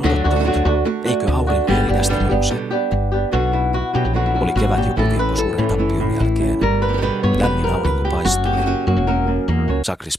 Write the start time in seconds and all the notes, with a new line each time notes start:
0.03 D2 D3 F#3 A3 D4 F#4, muted nylon-string guitar stroke
0.24 D2 A3 D4 F#4
0.31 D3 A3 D4 F#4
0.35 D3 A3 D4 F#4
0.39 D3 A3 D4 F#4
0.44 D3 F#3 A3 D4 F#4
0.55 D2
0.65 D2 A3 D4 F#4
0.85 D3 A3 D4 F#4, muted nylon-string guitar stroke
1.05 A3 D4 F#4
1.27 D2, muted nylon-string guitar stroke
1.47 A3 D4 F#4
1.67 G1 D3 G3 B3 D4 G4, muted nylon-string guitar stroke
1.88 G1 B3 D4 G4
2.00 D3 G3 B3 G4
2.04 D3 G3 B3 G4
2.09 B2 D3 G3 B3 D4 G4
2.20 G1
2.29 G1 G3 B3 D4 G4
2.50 B2 D3 G3 B3 G4, muted nylon-string guitar stroke
2.70 G3 B3 D4 G4
2.91 G1, muted nylon-string guitar stroke
3.12 B3 D4 G4
3.31 B1 B2 D3 B3 D4 F#4
3.52 B3 D4 E4 F#4
3.73 F#4, muted nylon-string guitar stroke
3.93 B2 F#3 B3 D4 F#4 G4
4.05 A#1
4.13 B2 D3 B3 D4 F#4
4.26 E4
4.34 F#2 B3 D4 F#4
4.55 G#1 B2 F#4, muted nylon-string guitar stroke
4.75 A#2 B3 D4 F#4 G4
4.96 A1 A2 E3 A3 C#4 E4 A4
5.17 A3 C#4 E4 B4
5.38 A4, muted nylon-string guitar stroke
5.58 A2 E3 A3 C#4 E4
5.69 F#1
5.78 E3 A3 C#4 E4
6.00 A2 A3 C#4 E4
6.20 A1 E4, muted nylon-string guitar stroke
6.40 A3 C#4 E4
6.61 G1 G3 A#4, muted nylon-string guitar stroke
6.81 G3 B3 G4 B4
6.88 D3 G3 B3 G4
6.93 D3 G3 B3 G4
6.97 D3 G3 B3 G4
7.02 B2 D3 G3 B3 G4 B4
7.23 G2 B3 C#5
7.33 E1
7.42 B2 D3 G3 B3 G4 B4
7.63 G3 B3 G4 A#4
7.84 C#2 B4, muted nylon-string guitar stroke
8.04 G3 B3 G4
8.24 F#1 F#2 F#4, muted nylon-string guitar stroke
8.45 A#3 C#4 F#4 G4
8.53 F#3 A#3 C#4 F#4
8.57 F#3 A#3 C#4 F#4
8.61 F#3 A#3 C#4 F#4
8.66 C#3 F#3 A#3 C#4 F#4
8.87 F#2 A#3 F#4
8.96 E1
9.07 C#3 F#3 A#3 C#4 F#4 A#4
9.27 F#2 A#3 C#4 F#4
9.48 E2 A#3, muted nylon-string guitar stroke
9.68 C#2 A#3 C#4 F#4 C#5